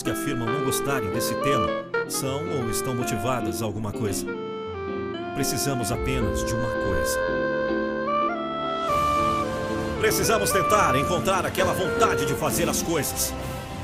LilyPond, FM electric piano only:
\new Staff \with { instrumentName = "FM electric piano" } { \time 4/4 \key f \major \tempo 4 = 112 <f, a c' e' g'>8. r16 <f, a c' e' aes' a'>8. r16 <f, a c' e' g'>8 r16 <f, a c' e' a'>16 r8. <b, ais cis' dis' fis'>16 | r8 <bes, a c' d' f'>8. r16 <bes, a c' d' f'>8 r16 <bes, a c' d' e' f'>8. r16 <bes, a c' d' g'>16 <a, g bis cis' eis'>8~ | <a, g bis cis' eis'>8. r16 <a, g bis cis' eis'>8. r16 <a, g bis cis' g'>8 r16 <a, g bis cis' eis'>8. <d a c' e' f' g'>8~ | <d a c' e' f' g'>16 r16 <d a c' e' f' g'>8. r16 <d a c' e' f' g'>8 r16 <d a c' e' f' g'>8. r16 <d a c' e' f' g'>8 r16 |
<f, a c' e' g'>8. r16 <f, a c' e' a'>8. r16 <f, a c' e' a'>8 r16 <f, a c' e' g'>16 r8. <b, ais cis' dis' fis'>16 | r8 <bes, a c' d' f'>8. r16 <bes, a c' d' f'>8 r16 <bes, bes c' d' g'>8. r16 <bes, a c' d' f'>16 <a, g bis cis' eis'>8 | }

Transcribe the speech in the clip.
que afirmam não gostarem desse tema são ou estão motivadas a alguma coisa. Precisamos apenas de uma coisa. Precisamos tentar encontrar aquela vontade de fazer as coisas.